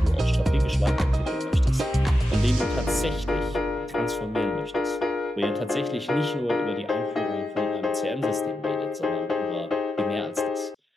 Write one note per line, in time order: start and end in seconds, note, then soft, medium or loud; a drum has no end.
0.00 0.13 D#2 medium
0.00 0.19 C4 medium
0.00 0.19 D#4 medium
0.00 0.19 F4 loud
0.06 muted clean electric guitar stroke medium
0.06 closed hi-hat medium
0.06 shaker medium
0.19 0.40 A#1 medium
0.19 0.33 D#4 medium
0.19 0.33 G4 medium
0.19 0.32 A#4 medium
0.19 0.32 D#5 medium
0.19 open hi-hat medium
0.19 shaker medium
0.33 0.44 D#4 medium
0.33 0.45 G4 medium
0.33 0.45 A#4 medium
0.33 0.46 D#5 medium
0.33 closed hi-hat medium
0.33 shaker soft
0.33 shaker medium
0.45 0.67 C2 loud
0.45 0.73 C4 medium
0.45 0.71 D#4 medium
0.45 0.73 D#4 medium
0.45 0.71 G4 medium
0.45 0.73 A#4 loud
0.45 0.71 A#4 medium
0.45 0.71 D#5 medium
0.45 kick loud
0.45 riser medium
0.45 shaker medium
0.60 closed hi-hat medium
0.60 shaker medium
0.60 shaker soft
0.72 0.93 C2 medium
0.72 muted clean electric guitar stroke soft
0.72 open hi-hat medium
0.72 shaker medium
0.87 1.13 C4 medium
0.87 1.14 D#4 medium
0.87 0.98 D#4 medium
0.87 0.98 G4 medium
0.87 0.99 A#4 medium
0.87 1.14 A#4 loud
0.87 0.99 D#5 medium
0.87 clap medium
0.87 closed hi-hat medium
0.87 shaker soft
0.87 shaker medium
0.99 1.20 C2 loud
0.99 muted clean electric guitar stroke soft
0.99 kick loud
0.99 clap loud
0.99 shaker medium
1.13 1.25 D#4 soft
1.13 1.25 G4 medium
1.13 1.26 A#4 medium
1.13 1.26 D#5 medium
1.13 closed hi-hat medium
1.13 shaker medium
1.13 shaker soft
1.26 1.62 C4 medium
1.26 1.46 D#4 medium
1.26 1.62 D#4 medium
1.26 1.40 G4 loud
1.26 1.62 A#4 loud
1.26 1.40 A#4 loud
1.26 1.39 D#5 loud
1.26 open hi-hat medium
1.26 shaker soft
1.40 muted clean electric guitar stroke medium
1.40 closed hi-hat medium
1.40 shaker medium
1.53 muted fingered electric bass stroke soft
1.53 kick loud
1.53 shaker medium
1.67 1.77 C3 loud
1.67 muted clean electric guitar stroke soft
1.67 closed hi-hat medium
1.67 shaker medium
1.67 shaker soft
1.79 2.33 C4 medium
1.79 2.00 D#4 medium
1.79 2.33 D#4 medium
1.79 2.33 G4 loud
1.79 1.94 G4 loud
1.79 1.93 A#4 loud
1.79 1.93 D#5 medium
1.79 open hi-hat medium
1.79 shaker medium
1.94 2.15 C2 medium
1.94 muted clean electric guitar stroke soft
1.94 closed hi-hat medium
1.94 shaker medium
2.06 muted clean electric guitar stroke soft
2.06 kick loud
2.06 clap loud
2.06 shaker medium
2.20 2.31 A#1 medium
2.20 muted clean electric guitar stroke soft
2.20 closed hi-hat medium
2.20 shaker medium
2.33 2.54 G#1 medium
2.33 2.47 D#4 medium
2.33 2.47 G4 medium
2.33 2.47 A#4 medium
2.33 2.46 D#5 loud
2.33 open hi-hat medium
2.33 shaker medium
2.47 2.63 D#4 medium
2.47 2.62 G4 medium
2.47 2.62 A#4 medium
2.47 2.62 D#5 medium
2.47 closed hi-hat medium
2.47 shaker soft
2.47 shaker medium
2.60 2.78 D4 medium
2.60 2.79 F4 medium
2.60 2.79 G#4 medium
2.60 2.79 A#4 loud
2.60 impact medium
2.87 3.14 D4 medium
2.87 3.14 F4 medium
2.87 3.14 G#4 medium
2.87 3.14 A#4 loud
3.28 3.45 D4 medium
3.28 3.45 F4 medium
3.28 3.45 G#4 medium
3.28 3.45 A#4 loud
3.54 3.81 D4 medium
3.54 3.81 F4 medium
3.54 3.82 G#4 medium
3.54 3.82 A#4 loud
3.94 4.21 D4 medium
3.94 4.21 F4 medium
3.94 4.21 G#4 medium
3.94 4.21 A#4 loud
4.35 4.62 D4 medium
4.35 4.62 F4 medium
4.35 4.62 G#4 medium
4.35 4.62 A#4 loud
4.74 4.93 D4 medium
4.74 4.93 F4 medium
4.74 4.93 G#4 medium
4.74 4.93 A#4 loud
5.01 5.28 D4 medium
5.01 5.28 F4 medium
5.01 5.28 G#4 medium
5.01 5.28 A#4 loud
5.42 5.60 D4 medium
5.42 5.60 F4 medium
5.42 5.60 G#4 medium
5.42 5.60 C5 loud
5.69 5.96 D4 medium
5.69 5.96 F4 medium
5.69 5.96 G#4 medium
5.69 5.96 C5 loud
6.08 6.35 D4 medium
6.08 6.35 F4 medium
6.08 6.35 G#4 medium
6.08 6.35 A#4 loud
6.49 6.76 D4 medium
6.49 6.76 F4 medium
6.49 6.76 G#4 medium
6.49 6.76 A#4 loud
6.89 7.07 D#4 medium
6.89 7.07 G4 medium
6.89 7.07 G#4 medium
6.89 7.07 C5 loud
7.16 7.42 D#4 medium
7.16 7.42 G4 medium
7.16 7.42 G#4 medium
7.16 7.43 D#5 loud
7.56 7.74 D#4 medium
7.56 7.74 G4 medium
7.56 7.74 G#4 medium
7.56 7.74 C5 loud
7.83 8.10 D#4 medium
7.83 8.10 G4 medium
7.83 8.10 G#4 medium
7.83 8.10 C5 loud
8.23 8.49 D#4 medium
8.23 8.49 G4 medium
8.23 8.50 G#4 medium
8.23 8.50 C5 medium
8.64 8.90 D#4 medium
8.64 8.90 G4 medium
8.64 8.91 G#4 medium
8.64 8.91 C5 loud
9.03 9.21 D#4 medium
9.03 9.21 G4 medium
9.03 9.21 G#4 medium
9.03 9.22 C5 loud
9.30 9.56 D#4 medium
9.30 9.57 G4 medium
9.30 9.57 G#4 medium
9.30 9.57 C5 loud
9.71 9.88 D#4 medium
9.71 9.88 G4 medium
9.71 9.88 G#4 medium
9.71 9.88 C5 loud
9.97 10.24 D#4 medium
9.97 10.24 G4 medium
9.97 10.24 G#4 medium
9.97 10.25 C5 loud
10.37 10.64 D#4 medium
10.37 10.64 G4 medium
10.37 10.64 G#4 medium
10.37 10.64 C5 loud